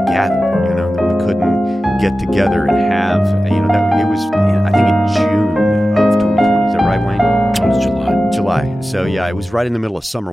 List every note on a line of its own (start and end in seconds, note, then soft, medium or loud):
0.07 0.52 G3 soft
0.07 0.52 C4 soft
0.07 0.53 E4 soft
0.07 0.20 G5 medium
0.19 0.32 F5 medium
0.30 0.44 E5 medium
0.42 0.55 C#5 medium
0.53 0.99 F2 soft
0.53 0.99 C5 medium
0.98 1.40 G#3 soft
0.98 1.40 C4 soft
0.98 1.40 F4 soft
0.98 1.43 D#5 medium
1.42 1.81 G#3 soft
1.42 1.81 C4 soft
1.42 1.81 F4 soft
1.42 1.84 F5 medium
1.84 2.25 C2 soft
1.84 2.47 G#5 medium
2.27 2.66 G#3 soft
2.27 2.66 C4 soft
2.27 2.66 F4 soft
2.46 2.69 G5 medium
2.68 3.07 G#3 soft
2.68 3.07 C4 soft
2.68 3.08 F4 soft
2.68 3.10 F5 medium
3.10 3.50 G2 soft
3.10 3.71 D#5 medium
3.50 3.89 A#3 soft
3.50 3.89 D#4 soft
3.69 3.92 F5 medium
3.91 4.30 A#3 soft
3.91 4.30 D#4 soft
3.91 4.33 G5 medium
4.33 4.73 G2 medium
4.33 4.74 D#5 medium
4.74 5.12 A#3 soft
4.74 5.13 D#4 soft
4.74 5.16 F5 medium
5.16 5.53 A#3 soft
5.16 5.53 D#4 soft
5.16 5.56 D#5 medium
5.56 5.96 G#2 medium
5.56 5.97 C5 medium
5.96 6.35 G#3 soft
5.96 6.35 C4 soft
5.96 6.35 D#4 soft
5.96 6.38 D#5 medium
6.38 6.76 G#3 soft
6.38 6.76 C4 soft
6.38 6.76 D#4 soft
6.38 6.79 F5 medium
6.79 7.19 A#1 soft
6.79 7.20 G5 medium
7.19 7.60 G#3 soft
7.19 7.60 A#3 soft
7.19 7.60 C#4 soft
7.19 7.63 F5 medium
7.62 8.07 C2 soft
7.62 8.05 G3 soft
7.62 8.05 A#3 soft
7.62 8.05 C4 soft
7.62 8.08 E5 medium
8.07 8.41 F3 soft
8.07 8.46 G#3 soft
8.07 8.46 C4 soft
8.07 10.14 F5 medium
8.55 8.89 C3 soft
9.04 9.37 F2 soft